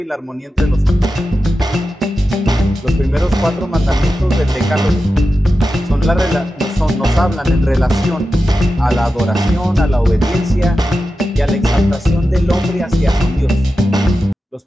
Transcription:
0.58 fingered electric bass G1, clean electric guitar D3, kick, closed hi-hat, high conga, claves, shekere
0.74 shekere
0.86 clean electric guitar F3, kick, closed hi-hat, shekere
1.01 kick, snare, closed hi-hat, high conga, shekere
1.15 clean electric guitar F3, muted fingered electric bass stroke, closed hi-hat, high conga, claves, shekere
1.31 fingered electric bass G1, high conga, shekere
1.44 clean electric guitar E3, closed hi-hat, low conga, shekere
1.59 kick, snare, shekere
1.73 clean electric guitar F3, closed hi-hat, high conga, claves, shekere
1.88 shekere
2.01 clean electric guitar G3, closed hi-hat, high conga, claves, shekere
2.16 fingered electric bass G1, closed hi-hat, shekere
2.29 clean electric guitar G3, muted fingered electric bass stroke, closed hi-hat, high conga, shekere
2.45 fingered electric bass A#1, snare, high conga, claves, shekere
2.59 fingered electric bass G2, clean electric guitar G3, kick, closed hi-hat, low conga, shekere
2.74 closed hi-hat, shekere
2.88 fingered electric bass G1, clean electric guitar E3, kick, closed hi-hat, high conga, claves, shekere
3.03 fingered electric bass C2, shekere
3.17 fingered electric bass G1, muted clean electric guitar stroke, kick, snare, closed hi-hat, shekere
3.32 fingered electric bass G2, kick, snare, closed hi-hat, high conga, shekere
3.44 clean electric guitar F3, closed hi-hat, high conga, claves, shekere
3.61 muted fingered electric bass stroke, high conga, shekere
3.74 fingered electric bass G1, clean electric guitar E3, open hi-hat, low conga, shekere
3.89 kick, snare, closed hi-hat, shekere
4.03 clean electric guitar F3, snare, closed hi-hat, high conga, claves, shekere
4.19 fingered electric bass C2, shekere
4.31 clean electric guitar G3, snare, closed hi-hat, high conga, claves, shekere
4.48 snare, closed hi-hat, shekere
4.60 fingered electric bass G2, clean electric guitar G3, snare, closed hi-hat, high conga, shekere
4.76 snare, claves, shekere
4.88 clean electric guitar F3, kick, open hi-hat, low conga, shekere
5.04 fingered electric bass G2, closed hi-hat, shekere
5.16 fingered electric bass G1, clean electric guitar D3, kick, closed hi-hat, high conga, claves, shekere
5.32 shekere
5.45 clean electric guitar F3, kick, closed hi-hat, shekere
5.61 kick, snare, closed hi-hat, high conga, shekere
5.74 clean electric guitar F3, muted fingered electric bass stroke, closed hi-hat, high conga, claves, shekere
5.90 fingered electric bass G1, high conga, shekere
6.02 clean electric guitar E3, closed hi-hat, high conga, low conga, shekere
6.18 kick, snare, shekere
6.31 clean electric guitar F3, closed hi-hat, high conga, claves, shekere
6.47 shekere
6.60 clean electric guitar G3, snare, closed hi-hat, high conga, claves, shekere
6.76 fingered electric bass G1, closed hi-hat, shekere
6.88 clean electric guitar G3, closed hi-hat, high conga, shekere
7.03 fingered electric bass A#1, snare, claves, shekere
7.16 fingered electric bass G2, clean electric guitar G3, kick, closed hi-hat, low conga, shekere
7.32 closed hi-hat, shekere
7.45 fingered electric bass G1, clean electric guitar E3, kick, closed hi-hat, high conga, claves, shekere
7.60 fingered electric bass C2, shekere
7.74 fingered electric bass G1, clean electric guitar F3, kick, closed hi-hat, shekere
7.90 fingered electric bass G2, kick, snare, closed hi-hat, high conga, shekere
8.03 clean electric guitar F3, closed hi-hat, high conga, claves, shekere
8.19 muted fingered electric bass stroke, high conga, shekere
8.32 fingered electric bass G1, clean electric guitar E3, open hi-hat, high conga, low conga, shekere
8.47 kick, snare, closed hi-hat, shekere
8.61 clean electric guitar F3, closed hi-hat, high conga, claves, shekere
8.77 fingered electric bass C2, shekere
8.90 clean electric guitar G3, snare, closed hi-hat, high conga, claves, shekere
9.05 closed hi-hat, shekere
9.18 fingered electric bass G2, clean electric guitar G3, closed hi-hat, high conga, shekere
9.34 snare, high conga, claves, shekere
9.47 clean electric guitar F3, kick, open hi-hat, low conga, shekere
9.63 fingered electric bass G2, closed hi-hat, shekere
9.76 fingered electric bass G1, clean electric guitar D3, kick, closed hi-hat, high conga, claves, shekere
9.92 shekere
10.06 clean electric guitar F3, kick, closed hi-hat, shekere
10.21 kick, snare, closed hi-hat, high conga, shekere
10.34 clean electric guitar F3, muted fingered electric bass stroke, closed hi-hat, high conga, claves, shekere
10.50 fingered electric bass G1, high conga, shekere
10.62 clean electric guitar E3, closed hi-hat, high conga, low conga, shekere
10.78 kick, snare, shekere
10.91 clean electric guitar F3, closed hi-hat, high conga, claves, shekere
11.07 shekere
11.19 clean electric guitar G3, closed hi-hat, high conga, claves, shekere
11.35 fingered electric bass G1, closed hi-hat, shekere
11.48 clean electric guitar G3, closed hi-hat, high conga, shekere
11.63 fingered electric bass A#1, snare, claves, shekere
11.77 fingered electric bass G2, clean electric guitar G3, kick, closed hi-hat, low conga, shekere
11.93 closed hi-hat, shekere
12.05 fingered electric bass G1, clean electric guitar E3, kick, closed hi-hat, high conga, claves, shekere
12.22 fingered electric bass C2, shekere
12.35 fingered electric bass G1, clean electric guitar F3, kick, closed hi-hat, shekere
12.50 fingered electric bass G2, kick, snare, closed hi-hat, high conga, shekere
12.64 clean electric guitar F3, closed hi-hat, high conga, claves, shekere
12.80 muted fingered electric bass stroke, high conga, shekere
12.92 fingered electric bass G1, clean electric guitar E3, open hi-hat, low conga, shekere
13.07 kick, snare, closed hi-hat, shekere
13.20 clean electric guitar F3, closed hi-hat, high conga, claves, shekere
13.36 fingered electric bass C2, shekere
13.49 clean electric guitar G3, closed hi-hat, high conga, claves, shekere
13.64 closed hi-hat, shekere
13.78 fingered electric bass G2, clean electric guitar G3, closed hi-hat, high conga, shekere
13.93 snare, high conga, claves, shekere
14.06 clean electric guitar F3, kick, open hi-hat, low conga, shekere
14.21 fingered electric bass G2, closed hi-hat, shekere

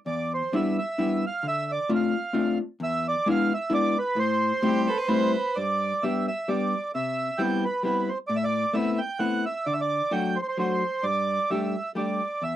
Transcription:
0.06 hollow-body jazz guitar E2, accordion D5
0.34 accordion C5
0.53 hollow-body jazz guitar G3 B3 D4 E4, accordion E5
0.78 accordion E5
0.98 hollow-body jazz guitar G3 B3 D4 E4
1.27 accordion F5
1.43 hollow-body jazz guitar D3
1.48 accordion E5
1.72 accordion D5
1.89 hollow-body jazz guitar A3 C4 D4 F4
1.95 accordion F5
2.33 hollow-body jazz guitar A3 C4 D4 F4
2.80 hollow-body jazz guitar E2, accordion E5
3.08 accordion D5
3.26 hollow-body jazz guitar G#3 B3 D4 E4, accordion F5
3.54 accordion E5
3.70 hollow-body jazz guitar G#3 B3 D4 E4
3.74 accordion D5
3.99 accordion B4
4.16 hollow-body jazz guitar A2, accordion C5
4.62 hollow-body jazz guitar G3 A3 C4 E4, violin G4
4.87 violin A4, accordion B4
4.98 violin B4
5.08 hollow-body jazz guitar G3 A3 C4 E4, accordion B4, violin C5
5.56 hollow-body jazz guitar G2, accordion D5
6.03 hollow-body jazz guitar G3 B3 D4 G4, accordion E5
6.28 accordion E5
6.48 hollow-body jazz guitar G3 B3 D4 G4, accordion D5
6.95 hollow-body jazz guitar C3, accordion E5
7.38 hollow-body jazz guitar G3 B3 C4 E4, accordion G5
7.65 accordion B4
7.83 hollow-body jazz guitar G3 B3 C4 E4, accordion B4
8.09 accordion C5
8.28 hollow-body jazz guitar A2, accordion D5
8.36 accordion E5
8.44 accordion D5
8.73 hollow-body jazz guitar A3 B3 C4 E4, accordion E5
8.98 accordion G5
9.19 hollow-body jazz guitar A3 B3 C4 E4, accordion F#5
9.46 accordion E5
9.66 hollow-body jazz guitar D3, accordion D5
9.74 accordion E5
9.81 accordion D5
10.11 hollow-body jazz guitar F#3 A3 D4 F#4, accordion G5
10.36 accordion C5
10.42 accordion C5
10.48 accordion C5
10.58 hollow-body jazz guitar F#3 A3 D4 F#4, accordion C5
11.03 hollow-body jazz guitar G2, accordion D5
11.50 hollow-body jazz guitar G3 A3 D4 G4, accordion E5
11.95 hollow-body jazz guitar G3 A3 D4 G4, accordion D5
12.42 hollow-body jazz guitar E2, accordion E5

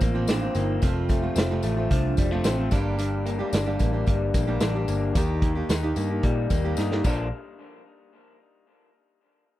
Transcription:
Already playing: clean electric guitar F3 C4, steel-string acoustic guitar A#3 C4 F4, vibraphone A#3
0.01 picked electric bass A1, clean electric guitar A#3, kick, closed hi-hat, tambourine
0.14 steel-string acoustic guitar A#2 F3 A#3 C4 F4
0.27 clean electric guitar C4, vibraphone D4, snare, closed hi-hat, tambourine
0.41 steel-string acoustic guitar A#3 C4 F4
0.55 picked electric bass G1, clean electric guitar A#3, vibraphone D#4, closed hi-hat, tambourine
0.82 picked electric bass F1, clean electric guitar F2, steel-string acoustic guitar F3 A3 C4 F4, vibraphone F4, kick, closed hi-hat, tambourine
1.09 clean electric guitar A3, kick, closed hi-hat, tambourine
1.22 steel-string acoustic guitar F3 A3 C4 F4
1.36 picked electric bass F1, clean electric guitar C4, snare, closed hi-hat, tambourine
1.50 steel-string acoustic guitar F2 C3 F3 A3 C4 F4
1.63 picked electric bass A1, clean electric guitar A3, closed hi-hat, tambourine
1.77 steel-string acoustic guitar F3 A3 C4 F4
1.91 picked electric bass C2, clean electric guitar F3, vibraphone D4, kick, closed hi-hat
2.17 picked electric bass F1, clean electric guitar G3, kick, closed hi-hat, tambourine
2.31 steel-string acoustic guitar F2 C3 F3 A3 C4 F4, clean electric guitar A3
2.44 picked electric bass A1, clean electric guitar C4, vibraphone C4, snare, closed hi-hat, tambourine
2.58 steel-string acoustic guitar F3 A3 C4 F4
2.71 picked electric bass G1, steel-string acoustic guitar G2 D3 G3 A#3 D4 G4, clean electric guitar G2, vibraphone A#3, kick, closed hi-hat, tambourine
2.99 clean electric guitar G2, closed hi-hat, tambourine
3.26 clean electric guitar A#3, closed hi-hat, tambourine
3.39 steel-string acoustic guitar G3 A#3 D4 G4
3.53 picked electric bass G1, clean electric guitar D4, snare, closed hi-hat, tambourine
3.66 steel-string acoustic guitar G2 D3 G3 A#3 D4 G4
3.79 picked electric bass A1, clean electric guitar A#3, kick, closed hi-hat, tambourine
3.93 steel-string acoustic guitar G3 A#3 D4 G4
4.06 picked electric bass G1, clean electric guitar G3, kick, closed hi-hat, tambourine
4.34 picked electric bass A#1, clean electric guitar A#3, kick, closed hi-hat, tambourine
4.47 steel-string acoustic guitar G2 D3 G3 A#3 D4 G4
4.60 picked electric bass A1, clean electric guitar D4, snare, closed hi-hat, tambourine
4.75 steel-string acoustic guitar G3 A#3 D4 G4
4.88 picked electric bass G1, clean electric guitar A#3, closed hi-hat, tambourine
5.15 picked electric bass D#2, steel-string acoustic guitar D#3 A#3 D#4 G4, clean electric guitar D#3, kick, closed hi-hat, tambourine
5.42 clean electric guitar A#3, kick, closed hi-hat
5.55 steel-string acoustic guitar A#3 D#4 G4
5.69 picked electric bass D#2, clean electric guitar D#4, snare, closed hi-hat, tambourine
5.83 steel-string acoustic guitar D#3 A#3 D#4 G4
5.96 picked electric bass G2, clean electric guitar A#3, closed hi-hat, tambourine
6.10 steel-string acoustic guitar A#3 D#4 G4
6.23 picked electric bass A#2, clean electric guitar G3, kick, closed hi-hat
6.50 picked electric bass D#2, clean electric guitar A#3, kick, closed hi-hat, tambourine
6.64 steel-string acoustic guitar D#3 A#3 D#4 G4
6.77 picked electric bass G2, clean electric guitar D#4, snare, tambourine
6.91 steel-string acoustic guitar A#3 D#4 G4, snare
7.04 picked electric bass A#1, clean electric guitar A#2 D3 F3 A#3 D4, steel-string acoustic guitar A#2 F3 A#3 D4 F4, kick, crash, tambourine

